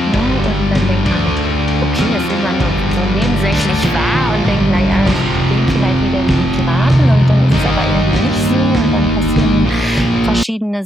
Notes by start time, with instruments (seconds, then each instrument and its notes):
Already playing: fingered electric bass F2, distorted electric guitar F3 C4 F4
0.13 fingered electric bass G1, distorted electric guitar G2 D3 G3, kick, ride
0.44 ride
0.75 snare, ride
1.05 fingered electric bass D2, distorted electric guitar D3 A3 D4, kick, ride
1.36 ride
1.68 ride
1.98 fingered electric bass F2, distorted electric guitar F3 C4 F4, snare, ride
2.30 ride
2.60 fingered electric bass G1, distorted electric guitar G2 D3 G3, kick, ride
2.91 ride
3.22 snare, ride
3.52 fingered electric bass D2, distorted electric guitar D3 A3 D4, kick, ride
3.82 fingered electric bass A#1, distorted electric guitar A#2 F3 A#3, snare
4.14 high tom
4.29 high tom
4.44 fingered electric bass G1, distorted electric guitar G2 D3 G3, mid tom
4.75 floor tom
4.92 floor tom
5.04 fingered electric bass F1, distorted electric guitar F2 C3 F3, kick, snare, crash
5.36 fingered electric bass F1
5.68 fingered electric bass F1, kick, snare, crash
5.98 fingered electric bass F1
6.28 fingered electric bass F1, kick, snare, crash
6.60 fingered electric bass F1
6.90 fingered electric bass D#2, kick, snare, crash
7.20 fingered electric bass F2
7.51 fingered electric bass G1, distorted electric guitar D#3 A#3 D#4, kick, snare, crash
7.81 fingered electric bass G1
8.13 fingered electric bass G2, kick, snare, crash
8.75 fingered electric bass D2, kick, snare, crash
9.04 fingered electric bass G1
9.36 fingered electric bass G1, kick, snare, crash
9.65 fingered electric bass A#1, distorted electric guitar A#2 F3 A#3
9.97 fingered electric bass A#1, kick, snare, crash
10.25 fingered electric bass A#1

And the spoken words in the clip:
ne? Und dann denkt man, okay, das nimmt man nur so nebensächlich wahr und denkt, na ja, die gehen vielleicht wieder wie die Piraten und dann ist es aber irgendwie nicht so und dann passieren verschiedene